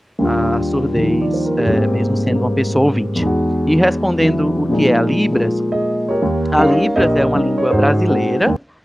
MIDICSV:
0, 0, Header, 1, 2, 480
1, 0, Start_track
1, 0, Key_signature, -3, "major"
1, 0, Tempo, 375235
1, 267, Time_signature, 4, 2, 24, 8
1, 10956, End_track
2, 0, Start_track
2, 0, Title_t, "Grand piano"
2, 0, Program_c, 0, 0
2, 240, Note_on_c, 0, 39, 47
2, 263, Note_on_c, 0, 62, 43
2, 283, Note_on_c, 0, 55, 43
2, 308, Note_on_c, 0, 65, 51
2, 1220, Note_on_c, 0, 51, 38
2, 1242, Note_on_c, 0, 53, 33
2, 1260, Note_on_c, 0, 63, 38
2, 1555, Note_on_c, 0, 74, 39
2, 1709, Note_on_c, 0, 72, 36
2, 1800, Note_off_c, 0, 74, 0
2, 1868, Note_on_c, 0, 70, 41
2, 2005, Note_off_c, 0, 72, 0
2, 2034, Note_on_c, 0, 67, 43
2, 2114, Note_on_c, 0, 44, 50
2, 2116, Note_off_c, 0, 70, 0
2, 2142, Note_off_c, 0, 55, 0
2, 2161, Note_on_c, 0, 55, 43
2, 2176, Note_off_c, 0, 39, 0
2, 2185, Note_off_c, 0, 51, 0
2, 2187, Note_off_c, 0, 62, 0
2, 2196, Note_off_c, 0, 53, 0
2, 2205, Note_off_c, 0, 63, 0
2, 2210, Note_off_c, 0, 65, 0
2, 2210, Note_on_c, 0, 58, 44
2, 2256, Note_on_c, 0, 60, 55
2, 2279, Note_off_c, 0, 67, 0
2, 2949, Note_off_c, 0, 55, 0
2, 2968, Note_on_c, 0, 55, 38
2, 2990, Note_off_c, 0, 58, 0
2, 3009, Note_on_c, 0, 58, 38
2, 4036, Note_on_c, 0, 40, 49
2, 4073, Note_off_c, 0, 44, 0
2, 4078, Note_on_c, 0, 63, 45
2, 4100, Note_off_c, 0, 55, 0
2, 4120, Note_off_c, 0, 58, 0
2, 4128, Note_on_c, 0, 56, 48
2, 4144, Note_off_c, 0, 60, 0
2, 4174, Note_on_c, 0, 66, 58
2, 5370, Note_on_c, 0, 52, 37
2, 5388, Note_on_c, 0, 54, 32
2, 5406, Note_on_c, 0, 64, 42
2, 5994, Note_off_c, 0, 40, 0
2, 5998, Note_on_c, 0, 46, 51
2, 6015, Note_off_c, 0, 63, 0
2, 6018, Note_off_c, 0, 56, 0
2, 6018, Note_on_c, 0, 53, 44
2, 6021, Note_off_c, 0, 52, 0
2, 6031, Note_off_c, 0, 54, 0
2, 6037, Note_on_c, 0, 56, 46
2, 6040, Note_off_c, 0, 64, 0
2, 6058, Note_on_c, 0, 63, 55
2, 6063, Note_off_c, 0, 66, 0
2, 6796, Note_off_c, 0, 56, 0
2, 6815, Note_on_c, 0, 56, 36
2, 6833, Note_on_c, 0, 58, 33
2, 6852, Note_on_c, 0, 65, 38
2, 7315, Note_on_c, 0, 75, 69
2, 7343, Note_on_c, 0, 68, 51
2, 7784, Note_on_c, 0, 73, 60
2, 7806, Note_off_c, 0, 75, 0
2, 7809, Note_on_c, 0, 70, 47
2, 7812, Note_on_c, 0, 67, 44
2, 7924, Note_off_c, 0, 68, 0
2, 7934, Note_off_c, 0, 46, 0
2, 7944, Note_off_c, 0, 53, 0
2, 7944, Note_off_c, 0, 56, 0
2, 7953, Note_off_c, 0, 58, 0
2, 7960, Note_on_c, 0, 39, 65
2, 7962, Note_off_c, 0, 65, 0
2, 7964, Note_off_c, 0, 63, 0
2, 8233, Note_off_c, 0, 73, 0
2, 8371, Note_off_c, 0, 39, 0
2, 8419, Note_on_c, 0, 55, 48
2, 8425, Note_on_c, 0, 61, 43
2, 8427, Note_on_c, 0, 63, 55
2, 8429, Note_on_c, 0, 77, 80
2, 8438, Note_off_c, 0, 70, 0
2, 8458, Note_on_c, 0, 70, 58
2, 8461, Note_on_c, 0, 73, 57
2, 8708, Note_off_c, 0, 67, 0
2, 8759, Note_off_c, 0, 55, 0
2, 8762, Note_off_c, 0, 61, 0
2, 8763, Note_off_c, 0, 63, 0
2, 8900, Note_on_c, 0, 75, 77
2, 8910, Note_off_c, 0, 70, 0
2, 8917, Note_on_c, 0, 34, 61
2, 8924, Note_off_c, 0, 77, 0
2, 8929, Note_on_c, 0, 70, 51
2, 8932, Note_on_c, 0, 67, 52
2, 9329, Note_off_c, 0, 34, 0
2, 9353, Note_off_c, 0, 73, 0
2, 9398, Note_on_c, 0, 55, 48
2, 9404, Note_on_c, 0, 61, 46
2, 9411, Note_on_c, 0, 63, 49
2, 9693, Note_on_c, 0, 73, 65
2, 9726, Note_off_c, 0, 75, 0
2, 9728, Note_off_c, 0, 55, 0
2, 9731, Note_off_c, 0, 61, 0
2, 9734, Note_off_c, 0, 63, 0
2, 9828, Note_off_c, 0, 70, 0
2, 9829, Note_off_c, 0, 67, 0
2, 9850, Note_off_c, 0, 73, 0
2, 9861, Note_on_c, 0, 72, 72
2, 9881, Note_on_c, 0, 44, 66
2, 9886, Note_on_c, 0, 63, 58
2, 9893, Note_on_c, 0, 66, 54
2, 10291, Note_off_c, 0, 44, 0
2, 10344, Note_off_c, 0, 66, 0
2, 10348, Note_on_c, 0, 56, 47
2, 10354, Note_on_c, 0, 60, 48
2, 10363, Note_on_c, 0, 66, 56
2, 10682, Note_off_c, 0, 56, 0
2, 10685, Note_off_c, 0, 60, 0
2, 10690, Note_off_c, 0, 66, 0
2, 10773, Note_off_c, 0, 72, 0
2, 10785, Note_off_c, 0, 63, 0
2, 10833, Note_on_c, 0, 39, 64
2, 10956, Note_off_c, 0, 39, 0
2, 10956, End_track
0, 0, End_of_file